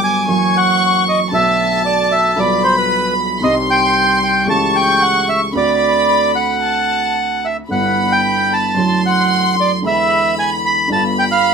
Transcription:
Already playing: grand piano G1 G2 D3 F#3 G3 B3, violin section D6
0.04 bandoneon G#5
0.27 grand piano F#2 E3 F#3 A#3 C#4, violin section C#6
0.31 grand piano F#4
0.57 bandoneon F#5
1.09 bandoneon D#5
1.31 grand piano B1 B2 D3 A3 B3, bandoneon E5, violin section A5
1.35 grand piano F#4
1.86 bandoneon D5
2.12 bandoneon E5
2.35 grand piano B1 B2 D3 G3 B3 F4, bandoneon D5, violin section B5
2.64 bandoneon C5
2.77 bandoneon B4
3.40 grand piano C2 C3 D#3 G3 C4, bandoneon D#5, violin section C6
3.45 grand piano G4
3.70 bandoneon G5
4.23 bandoneon G5
4.47 grand piano C#2 C#3 E3 A3 C#4 G4, bandoneon A5, violin section C#6
4.76 bandoneon G5
5.02 bandoneon F#5
5.29 bandoneon E5
5.53 grand piano D2 D3 A3 C4 F#4, violin section B5
5.57 bandoneon D5
6.36 bandoneon F#5
6.63 violin section A5
7.45 bandoneon E5
7.69 grand piano G1 G2 D3 G3 B3 E4, bandoneon F#5, violin section B5
8.12 bandoneon G5
8.53 bandoneon A5
8.75 grand piano F#2 D3 F#3 A3 E4, violin section C6
9.06 bandoneon F#5
9.60 bandoneon D5
9.82 grand piano E2 D3 E3 G#3 B3
9.86 grand piano E4, bandoneon E5, violin section B5
10.39 bandoneon G#5
10.66 bandoneon B5
10.88 grand piano G1 G2 D3 G3 B3 F4, violin section B5
10.92 bandoneon A5
11.19 bandoneon G5
11.32 bandoneon F5

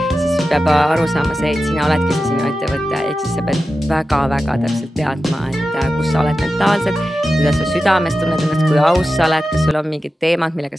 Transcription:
Already playing: analog synth lead C5
0.10 fretless electric bass F2, analog synth lead D5, kick, closed hi-hat
0.39 analog synth lead A#4, snare, closed hi-hat
0.52 fretless electric bass F2
0.68 analog synth lead A#4, closed hi-hat
0.95 fretless electric bass A#1, analog synth lead A#4, closed hi-hat
1.24 kick, closed hi-hat
1.38 fretless electric bass D2
1.53 analog synth lead A4, closed hi-hat
1.82 fretless electric bass F2, analog synth lead A#4, snare, closed hi-hat
2.10 analog synth lead G4, snare, closed hi-hat
2.24 fretless electric bass A#2
2.39 closed hi-hat
2.68 fretless electric bass G1, analog synth lead G4, kick, closed hi-hat
2.96 closed hi-hat
3.24 fretless electric bass A#1, closed hi-hat
3.53 snare, closed hi-hat
3.67 fretless electric bass D2
3.82 closed hi-hat
4.10 fretless electric bass D2, kick, closed hi-hat
4.39 closed hi-hat
4.53 fretless electric bass A#2
4.68 snare, closed hi-hat
4.96 fretless electric bass G1, closed hi-hat
5.24 snare, closed hi-hat
5.39 fretless electric bass A#1
5.53 analog synth lead A#4, closed hi-hat
5.81 fretless electric bass D#2, kick, closed hi-hat
6.09 analog synth lead A4, closed hi-hat
6.38 fretless electric bass A#1, analog synth lead A#4, kick, snare, closed hi-hat
6.67 snare, closed hi-hat
6.80 fretless electric bass A#1
6.95 analog synth lead D5, closed hi-hat
7.23 fretless electric bass D#2, analog synth lead D#5, snare, closed hi-hat
7.53 kick, closed hi-hat
7.67 fretless electric bass F#2
7.80 analog synth lead D5, closed hi-hat
8.09 fretless electric bass A#1, analog synth lead D#5, closed hi-hat
8.38 snare, closed hi-hat
8.52 fretless electric bass D#3
8.67 analog synth lead D5, closed hi-hat
8.87 analog synth lead F5
8.95 fretless electric bass C2, analog synth lead D#5, kick, closed hi-hat
9.24 snare, closed hi-hat
9.52 fretless electric bass D#2, closed hi-hat

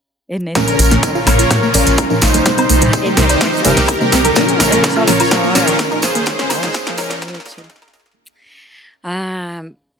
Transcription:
0.55 synth stab A#2 F3 C#4 A#4, supersaw synth A#2 C#3 F3 C#4 F4 A#4, synth pluck A#3, kick, snare, closed hi-hat, tambourine
0.68 closed hi-hat, tambourine, high woodblock
0.79 analog synth bass A#1, open hi-hat, tambourine
0.91 synth stab A#2 F3 C#4 A#4, synth pluck A#3, snare, closed hi-hat, tambourine
1.03 kick, closed hi-hat, tambourine
1.15 synth pluck F4, tambourine
1.27 analog synth bass A#1, synth pluck A#2, synth stab A#2 F3 C#4 A#4, supersaw synth A#4 C#5, snare, open hi-hat, tambourine, high woodblock
1.39 synth pluck F4, closed hi-hat, tambourine
1.50 synth pluck A#2, kick, snare, closed hi-hat, tambourine
1.63 synth pluck A#3, tambourine
1.74 analog synth bass A#1, synth stab A#2 F3 C#4 A#4, supersaw synth C#4 A#4, open hi-hat, tambourine, cowbell
1.87 analog synth bass A#1, closed hi-hat, tambourine
1.98 kick, closed hi-hat, tambourine, high woodblock
2.10 synth stab A#2 F3 C#4 A#4, synth pluck D#4, tambourine
2.21 analog synth bass A#1, supersaw synth D#4 C5, snare, open hi-hat, tambourine
2.34 synth pluck A#3, closed hi-hat, tambourine, high conga
2.46 synth stab C3 G3 D#4 C5, supersaw synth C3 D#3 G3 D#4 G4, kick, snare, closed hi-hat, tambourine
2.57 synth pluck C4, closed hi-hat, tambourine, high woodblock
2.69 analog synth bass C2, synth pluck A#3, open hi-hat, tambourine
2.81 synth pluck A#2, synth stab C3 G3 D#4 C5, closed hi-hat, tambourine
2.93 kick, closed hi-hat, tambourine
3.06 synth pluck A#3, tambourine
3.17 analog synth bass C2, synth stab C3 G3 D#4 C5, supersaw synth D#4 C5, synth pluck A#4, snare, open hi-hat, tambourine
3.29 closed hi-hat, tambourine, cowbell, high woodblock
3.41 kick, snare, closed hi-hat, tambourine
3.53 tambourine
3.64 analog synth bass G1, synth stab C3 G3 D#4 C5, synth pluck A#3, supersaw synth G4 A#4, open hi-hat, tambourine, cowbell
3.77 analog synth bass C2, snare, closed hi-hat, tambourine
3.88 kick, closed hi-hat, tambourine, high woodblock
4.01 synth stab C3 G3 D#4 C5, synth pluck A#3, tambourine
4.12 analog synth bass C2, synth pluck C4, snare, open hi-hat, tambourine
4.25 synth pluck A#4, closed hi-hat, tambourine, high conga
4.35 supersaw synth A#2 C#3 F3 C#4 F4 A#4, synth stab A#2 F3 C#4 A#4, synth pluck A#3, kick, snare, closed hi-hat, tambourine
4.48 closed hi-hat, tambourine
4.60 analog synth bass A#1, snare, open hi-hat, tambourine, high woodblock
4.72 synth stab A#2 F3 C#4 A#4, synth pluck A#3, closed hi-hat, tambourine
4.84 kick, snare, closed hi-hat, tambourine
4.95 synth pluck F4, tambourine
5.07 analog synth bass A#1, synth stab A#2 F3 C#4 A#4, synth pluck A#2, supersaw synth A#4 C#5, snare, open hi-hat, tambourine
5.20 synth pluck F4, closed hi-hat, tambourine, high woodblock
5.31 synth pluck A#2, kick, snare, closed hi-hat, tambourine
5.44 synth pluck A#3, tambourine
5.55 analog synth bass A#1, synth stab A#2 F3 C#4 A#4, supersaw synth C#4 A#4, snare, open hi-hat, tambourine, cowbell
5.67 analog synth bass A#1, closed hi-hat, tambourine
5.79 kick, snare, closed hi-hat, tambourine
5.91 synth stab A#2 F3 C#4 A#4, synth pluck D#4, tambourine, high woodblock
6.02 analog synth bass A#1, supersaw synth G#4 C5, snare, open hi-hat, tambourine
6.15 synth pluck A#3, closed hi-hat, tambourine, high conga
6.26 supersaw synth G#2 D#3 C#4 D#4, synth stab C#3 G#3 D#4 C#5, kick, snare, closed hi-hat, tambourine
6.39 synth pluck C#4, snare, closed hi-hat, tambourine
6.49 analog synth bass C#2, synth pluck A#3, snare, open hi-hat, tambourine, high woodblock
6.63 synth pluck A#2, synth stab C#3 G#3 D#4 C#5, snare, closed hi-hat, tambourine
6.74 kick, snare, closed hi-hat, tambourine
6.87 synth pluck A#3, snare, closed hi-hat, tambourine
6.98 analog synth bass C#2, synth stab C#3 G#3 D#4 C#5, supersaw synth C#4 A#4, synth pluck A#4, snare, open hi-hat, tambourine
7.10 snare, closed hi-hat, tambourine, cowbell
7.22 kick, snare, closed hi-hat, tambourine, high woodblock
7.28 snare
7.34 snare, tambourine
7.40 snare
7.45 analog synth bass C#2, synth pluck A#3, supersaw synth F4 G#4, snare, open hi-hat, tambourine, cowbell
7.52 snare
7.58 analog synth bass C#2, synth stab C#3 G#3 D#4 D#5, snare, closed hi-hat, tambourine
7.64 snare
7.69 synth pluck D#4, kick, snare, closed hi-hat, tambourine
7.76 snare
7.82 synth pluck A#4, snare, closed hi-hat, tambourine, high woodblock
7.88 snare
7.93 analog synth bass C#2, synth stab C#3 G#3 D#4 C#5, synth pluck A#4, snare, open hi-hat, tambourine
8.00 snare
8.05 synth pluck A#3, snare, closed hi-hat, tambourine
8.12 snare

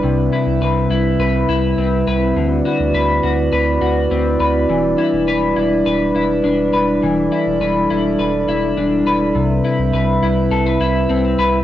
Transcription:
Already playing: clean electric guitar E3 E4 B4, glass harmonica G3 E4 B4
0.03 sub bass C2, clean electric guitar C3, glass harmonica C4 E5
0.33 clean electric guitar E4
0.46 sub bass C2
0.61 sub bass C2, clean electric guitar B4
0.90 sub bass C2, clean electric guitar E4
1.19 sub bass C2, clean electric guitar B4
1.49 sub bass C2, clean electric guitar E4
1.78 sub bass C2, clean electric guitar C4
2.07 sub bass C2, clean electric guitar B4
2.35 sub bass D2, clean electric guitar D3, glass harmonica F#4 D5
2.65 clean electric guitar F#4
2.80 sub bass D2
2.94 sub bass D2, clean electric guitar B4
3.23 sub bass D2, clean electric guitar F#4
3.52 sub bass D2, clean electric guitar B4
3.81 sub bass D2, clean electric guitar F#4
4.11 sub bass D2, clean electric guitar C4
4.40 sub bass D2, clean electric guitar B4
4.68 sub bass E1, clean electric guitar E3, glass harmonica G3 D4
4.98 clean electric guitar E4
5.13 sub bass E1
5.27 sub bass E1, clean electric guitar B4
5.56 sub bass E1, clean electric guitar E4
5.86 sub bass E1, clean electric guitar B4
6.15 sub bass E1, clean electric guitar E4
6.44 sub bass E1, clean electric guitar D4
6.73 sub bass E1, clean electric guitar B4
7.03 sub bass E1, clean electric guitar E3, glass harmonica A4
7.32 clean electric guitar E4
7.46 sub bass E1
7.60 sub bass E1, clean electric guitar B4
7.90 sub bass E1, clean electric guitar E4
8.19 sub bass E1, clean electric guitar B4
8.48 sub bass E1, clean electric guitar E4
8.77 sub bass E1, clean electric guitar D4
9.06 sub bass E1, clean electric guitar B4
9.35 sub bass C2, clean electric guitar C3, glass harmonica C4 E4 B4 E5
9.64 clean electric guitar E4
9.79 sub bass C2
9.93 sub bass C2, clean electric guitar B4
10.23 sub bass C2, clean electric guitar E4
10.51 sub bass C2, clean electric guitar A4
10.66 clean electric guitar B4
10.80 sub bass C2, clean electric guitar E4
11.09 sub bass C2, clean electric guitar C4
11.38 sub bass C2, clean electric guitar B4

